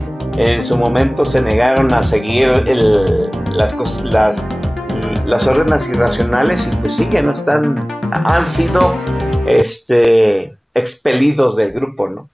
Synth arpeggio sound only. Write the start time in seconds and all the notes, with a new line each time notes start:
0.07 D#3
0.20 C3
0.33 G3
0.46 C3
0.59 C4
0.72 C3
0.85 D#3
0.98 C3
1.11 D#3
1.24 C3
1.37 G3
1.50 C3
1.63 C4
1.77 C3
1.90 D#3
2.03 A#2
2.16 G3
2.29 A#2
2.42 A#3
2.55 A#2
2.68 D4
2.81 A#2
2.94 G3
3.07 A#2
3.20 G3
3.33 A#2
3.46 A#3
3.59 A#2
3.72 D4
3.85 A#2
3.98 G3
4.11 C3
4.25 G#3
4.38 C3
4.51 C4
4.63 C3
4.77 F4
4.90 C3
5.03 G#3
5.16 C3
5.29 G#3
5.42 C3
5.55 C4
5.68 C3
5.81 F4
5.94 C3
6.07 G#3
6.20 A#2
6.33 F3
6.46 A#2
6.59 A#3
6.72 A#2
6.85 D4
6.98 A#2
7.11 F3
7.24 A#2
7.37 F3
7.50 A#2
7.63 A#3
7.76 A#2
7.89 D4
8.03 A#2
8.16 F3
8.29 C3
8.42 D#3
8.55 C3
8.68 G3
8.81 C3
8.94 C4
9.07 C3
9.21 D#3
9.34 C3
9.46 D#3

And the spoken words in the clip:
en su momento se negaron a seguir el- las, las, las órdenes irracionales y pues siguen, ¿no? Están, han sido este, expelidos del grupo, ¿no?